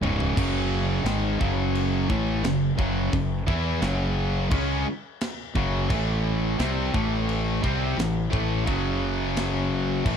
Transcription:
0.02 C#1 C#2 G#2 C#3, mid tom
0.20 floor tom
0.37 F#1 F#2 C#3 F#3, kick, crash, china
1.04 G#1 G#2 D#3 G#3, snare, china
1.40 F#1 F#2 C#3 F#3, kick
1.75 china
2.09 A1 A2 E3 A3, kick
2.43 F#1 F#2 C#3, snare, china
2.78 F#1 F#2 C#3 F#3, kick
3.13 F#1 F#2 C#3, kick, china
3.47 E2 E3 B3 E4, kick
3.81 F#1 F#2 C#3 F#3, snare, china
4.50 C#2 C#3 G#3 C#4, kick, china
5.21 snare, china
5.55 F#1 F#2 C#3 F#3, kick
5.88 A1 A2 E3 A3, kick, china
6.58 C2 C3 G3 C4, snare, china
6.93 A1 A2 E3 A3, kick
7.29 china
7.63 C2 C3 G3 C4, kick
7.97 A1 A2 E3, snare, china
8.30 A1 A2 E3 A3, kick
8.65 F#1 F#2 C#3 F#3, kick, china
9.37 snare, china
10.04 A1 A2 E3 A3, kick, china

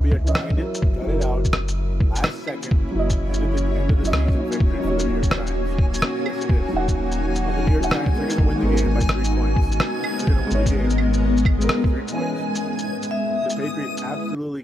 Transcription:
Already playing: C#2 E3 C#4 D#5
0.12 kick
0.25 E3 C#4, shaker
0.29 D#5
0.35 cross-stick
0.50 kick
0.57 F#3 E4
0.61 A#4
0.74 shaker
0.82 F#1 A#3, kick
0.87 C#4
0.92 E4
1.02 F#3 E4
1.06 F#1 A#4
1.21 shaker
1.30 F#1
1.38 C#5
1.45 F#4, kick, shaker
1.53 cross-stick
1.68 shaker
2.00 kick
2.16 shaker
2.24 cross-stick
2.47 claves
2.63 shaker
2.71 F#1, kick
2.91 F#1 F#3
2.95 E4 D#5
3.10 kick, shaker
3.18 F#1
3.34 shaker
3.57 shaker
3.89 kick
4.03 F#3 E4, shaker
4.07 D#5
4.13 C#2, cross-stick
4.28 kick
4.35 F#3 D#4 C#5
4.52 shaker
4.60 D#1 G#5, kick
4.79 F#3 D#4
4.84 D#1 C#5
4.99 shaker
5.08 D#1
5.23 kick, shaker
5.31 cross-stick
5.47 shaker
5.79 kick
5.94 shaker
6.02 cross-stick
6.26 claves
6.41 shaker
6.49 D#1, kick
6.68 F#3
6.73 D#1 D#4 F#5
6.88 kick, shaker
6.96 D#1
7.12 shaker
7.35 shaker
7.67 kick
7.80 F#3 D#4, shaker
7.84 F#5
7.91 cross-stick
8.06 kick
8.13 G#3 B3
8.17 A#4
8.30 shaker
8.38 G#1 G#3, kick
8.48 B3
8.57 G#3 B3 A#4
8.62 G#1 A#4
8.77 shaker
8.86 G#1
9.01 kick, shaker
9.07 D#5, cross-stick
9.24 shaker
9.56 kick
9.72 shaker
9.80 cross-stick
10.04 claves
10.19 shaker
10.27 G#1, kick
10.47 G#3
10.51 G#1 B3 C#5, shaker
10.66 kick, shaker
10.74 G#1
10.90 shaker
10.98 claves
11.14 shaker
11.37 shaker
11.45 kick, claves
11.59 G#3 B3, shaker
11.63 A#4
11.69 cross-stick
11.82 G#3 B3 A#4, kick
12.08 shaker
12.12 E3
12.16 C#4 B4 D#6
12.37 C#4
12.55 shaker
12.60 E4 E5
12.78 B4, shaker
13.02 shaker
13.11 E5
13.50 shaker
13.97 shaker

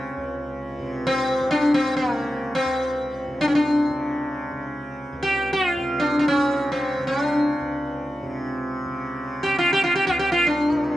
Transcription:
Already playing: C#2 C3 C#3 C#4
0.17 C#2
0.79 C3
1.07 C4
1.41 C#3
1.51 D4
1.74 C4
1.97 A#3
2.04 C#3
2.55 C4
2.65 C#2
3.28 C3
3.41 D4
3.48 C#4
3.55 D4
3.90 C#3
4.51 C#3
5.12 C#2
5.23 G4
5.53 F4
5.76 C3
6.00 D4
6.19 D4
6.28 C#4
6.38 C#3
6.72 C4
6.98 C#3
7.07 D4
7.61 C#2
8.22 C3
8.85 C#3
9.43 C#3 G4
9.59 F4
9.73 G4
9.84 F4
9.96 G4
10.07 C#2 F4
10.19 G4
10.32 F4
10.47 D4
10.72 C3

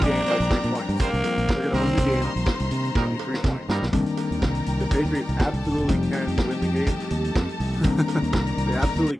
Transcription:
Already playing: F3 G3 A#3 C4 D4 A#4 C5 G5 A#5
0.02 A#1 D4, kick, closed hi-hat, cowbell
0.15 closed hi-hat
0.26 G3 C4 F4 C5, closed hi-hat
0.40 A#1, closed hi-hat
0.51 kick, snare, cowbell
0.63 A#2, closed hi-hat
0.75 closed hi-hat
0.89 G2, closed hi-hat
1.00 G3 A#3 C4 F4 C5, kick, closed hi-hat, cowbell
1.13 C2, closed hi-hat
1.24 F3 G3 A#3 C4 F4, closed hi-hat, cowbell
1.38 A#1, closed hi-hat
1.49 kick, snare, cowbell
1.63 closed hi-hat
1.72 C2 D#3 G3 A#3 C4 D4 D#4 A#4 C5 A#5 C6, open hi-hat
1.87 closed hi-hat
1.98 C2, kick, closed hi-hat, cowbell
2.11 closed hi-hat
2.22 G3 A#3 D#4 A#4, closed hi-hat
2.36 A#1, closed hi-hat
2.46 kick, snare, cowbell
2.60 C2, closed hi-hat
2.71 C3, closed hi-hat
2.85 closed hi-hat
2.95 A#2 G3 A#3 D#4 A#4, kick, snare, cowbell
3.19 cowbell
3.34 snare
3.44 C3, kick, snare, cowbell
3.69 G2 G3 A#3 D#4 A#4, snare
3.82 B1, snare
3.91 C2 D3 D#3 G3 A#3 C4 D4 A#4 D5 G5 A#5, kick, closed hi-hat, cowbell
3.97 D#3
4.06 closed hi-hat
4.17 closed hi-hat, cowbell
4.31 D#2, closed hi-hat
4.42 C2, kick, snare, cowbell
4.55 closed hi-hat
4.66 C2, closed hi-hat
4.80 closed hi-hat
4.91 kick, closed hi-hat, cowbell
5.05 D#2, snare, closed hi-hat
5.15 closed hi-hat
5.29 C2, closed hi-hat
5.40 A4 A5, kick, snare, cowbell
5.53 C2, closed hi-hat
5.64 D#1, open hi-hat
5.78 E1, closed hi-hat
5.87 F1 F3 G3 A3 C4 D#4 G4 D#5 G5 A5, kick, closed hi-hat, cowbell
6.03 closed hi-hat
6.13 closed hi-hat, cowbell
6.27 F2, closed hi-hat
6.38 kick, snare, cowbell
6.51 closed hi-hat
6.62 F2, closed hi-hat
6.76 closed hi-hat
6.87 kick, closed hi-hat, cowbell
7.00 snare, closed hi-hat
7.10 D#2 A4 A5, closed hi-hat
7.25 closed hi-hat
7.36 F2, kick, snare, cowbell
7.49 closed hi-hat
7.60 C2, open hi-hat
7.74 B1, closed hi-hat
7.83 C2 D#3 G3 A#3 C4 D4 A#4 D5 A#5, kick, closed hi-hat, cowbell
7.98 closed hi-hat
8.08 closed hi-hat, cowbell
8.22 D#2, closed hi-hat
8.33 C2, kick, snare, cowbell
8.47 closed hi-hat
8.57 C2, closed hi-hat
8.72 closed hi-hat
8.82 kick, closed hi-hat, cowbell
8.96 D#2, snare, closed hi-hat
9.06 closed hi-hat

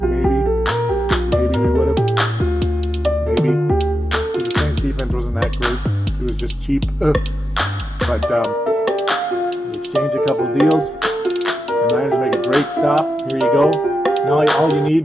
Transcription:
Already playing: A#1
0.03 F4
0.24 A#1 G4
0.46 A4
0.67 A#2 A#4, clap
0.89 A#1 G4
1.10 A#1 F4, clap
1.32 D2 D5, closed hi-hat
1.54 A2 A#4, closed hi-hat
1.64 D2
1.75 A4
1.97 A2 G4, closed hi-hat
2.08 closed hi-hat
2.18 clap, closed hi-hat
2.40 D2 F4
2.62 D2, closed hi-hat
2.83 closed hi-hat
2.94 closed hi-hat
3.05 D5, closed hi-hat
3.26 A4
3.37 D3, closed hi-hat
3.48 F4
3.69 D2 G4
3.81 closed hi-hat
4.13 A4, clap, closed hi-hat
4.34 F4, closed hi-hat
4.40 closed hi-hat
4.45 closed hi-hat
4.51 closed hi-hat
4.56 D2, clap, open hi-hat
4.77 G1, closed hi-hat
4.99 closed hi-hat
5.10 G1
5.31 G2
5.42 G1, cross-stick, closed hi-hat
5.53 closed hi-hat
5.64 clap, closed hi-hat
5.85 G2
6.07 G1, closed hi-hat
6.29 closed hi-hat
6.39 closed hi-hat
6.50 F1, closed hi-hat
6.66 G1
6.82 G1, closed hi-hat
7.15 G1, cross-stick
7.26 closed hi-hat
7.58 G2, clap, closed hi-hat
7.80 G1, closed hi-hat
8.01 D2, cross-stick, clap, closed hi-hat
8.22 D5, closed hi-hat
8.44 A#4, closed hi-hat
8.66 A4 E5
8.87 G4 D5, cross-stick, closed hi-hat
8.99 closed hi-hat
9.09 F5, clap, closed hi-hat
9.31 F4
9.52 closed hi-hat
9.74 closed hi-hat
9.85 closed hi-hat
9.95 D5, closed hi-hat
10.17 A4
10.28 closed hi-hat
10.38 F4 G5
10.60 G4 F5, cross-stick
10.71 closed hi-hat
11.03 A4, clap, closed hi-hat
11.25 F4, closed hi-hat
11.30 closed hi-hat
11.36 closed hi-hat
11.41 closed hi-hat
11.46 E5, clap, open hi-hat
11.68 A#4 D5, closed hi-hat
11.90 A4, closed hi-hat
12.11 G4 E5
12.33 F4 D5, cross-stick, closed hi-hat
12.44 closed hi-hat
12.54 clap, closed hi-hat
12.76 E4
12.98 closed hi-hat
13.19 closed hi-hat
13.30 closed hi-hat
13.40 A#4 D5, closed hi-hat
13.63 G4
13.73 closed hi-hat
13.84 F4 G5
14.05 G4 F5, cross-stick
14.16 closed hi-hat
14.27 A4
14.48 A#4, clap, closed hi-hat
14.70 G4, closed hi-hat

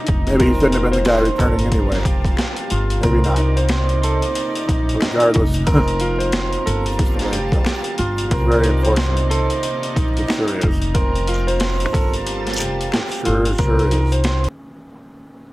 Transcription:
Already playing: C4 D#4 C5
0.07 F1 F3 D#4 A#4, kick, closed hi-hat
0.27 closed hi-hat
0.39 C4 A#4, kick, closed hi-hat
0.60 closed hi-hat
0.72 F4, closed hi-hat
0.92 C5, closed hi-hat
1.05 C5, finger snap, snare, closed hi-hat
1.25 closed hi-hat
1.38 G1 G3 F4 A4 A#4 A5, kick, closed hi-hat
1.59 closed hi-hat
1.72 kick, closed hi-hat
1.92 snare, closed hi-hat
2.04 F1 G4, kick, closed hi-hat
2.25 kick, closed hi-hat
2.37 G4, finger snap, snare, closed hi-hat
2.56 closed hi-hat
2.70 G1 F4, closed hi-hat
2.90 closed hi-hat
3.02 C2 C3 A#3 C4 D#4 A#4 D5, kick, closed hi-hat
3.24 closed hi-hat
3.36 D#4, closed hi-hat
3.56 C5, closed hi-hat
3.69 C5, finger snap, snare, closed hi-hat
3.89 closed hi-hat
4.02 A4 C5, closed hi-hat
4.22 closed hi-hat
4.35 closed hi-hat
4.55 closed hi-hat
4.68 A#1 D#4, kick, closed hi-hat
4.89 closed hi-hat
5.00 D#4, finger snap, snare, closed hi-hat
5.20 closed hi-hat
5.34 F1 F3 D#4 A#4, kick, closed hi-hat
5.54 closed hi-hat
5.67 C4 A#4, kick, closed hi-hat
5.88 closed hi-hat
6.00 F4, closed hi-hat
6.18 C5, closed hi-hat
6.32 C5, finger snap, snare, closed hi-hat
6.53 closed hi-hat
6.64 G1 G3 F4 A4 A#4 A5, closed hi-hat
6.86 closed hi-hat
6.99 kick, closed hi-hat
7.19 snare, closed hi-hat
7.31 F1 G4, closed hi-hat
7.52 kick, closed hi-hat
7.65 G4, finger snap, snare, closed hi-hat
7.84 closed hi-hat
7.98 G1 F4, closed hi-hat
8.18 closed hi-hat
8.30 C2 C3 A#3 C4 D#4 A#4 D5, kick, closed hi-hat
8.52 closed hi-hat
8.64 D#4, closed hi-hat
8.83 C5, closed hi-hat
8.96 C5, finger snap, snare, closed hi-hat
9.17 closed hi-hat
9.30 A4 C5, closed hi-hat
9.50 closed hi-hat
9.63 closed hi-hat
9.83 closed hi-hat
9.95 A#1 D#4, kick, closed hi-hat
10.17 closed hi-hat
10.28 D#4, finger snap, snare, closed hi-hat
10.48 closed hi-hat
10.61 F1 F3 D#4 A#4, kick, closed hi-hat
10.82 closed hi-hat
10.94 C4 A#4, kick, closed hi-hat
11.15 closed hi-hat
11.27 F4, closed hi-hat
11.47 C5, closed hi-hat
11.60 C5, finger snap, snare, closed hi-hat
11.80 closed hi-hat
11.93 G1 G3 F4 A4 A#4 A5, kick, closed hi-hat
12.14 closed hi-hat
12.27 closed hi-hat
12.47 snare, closed hi-hat
12.59 F1 G4, closed hi-hat
12.81 closed hi-hat
12.92 G4, finger snap, snare, closed hi-hat
13.12 closed hi-hat
13.25 G1 F4, closed hi-hat
13.45 closed hi-hat
13.58 C2 C4 A#4, kick, closed hi-hat
13.79 closed hi-hat
13.91 D#4, closed hi-hat
14.12 C5, closed hi-hat
14.24 C5, snare, closed hi-hat
14.44 closed hi-hat

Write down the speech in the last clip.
Maybe he shouldn't have been the guy returning anyway. Maybe not. But regardless, it's just the way it goes. It's, it's very unfortunate. It sure is. It sure, sure is.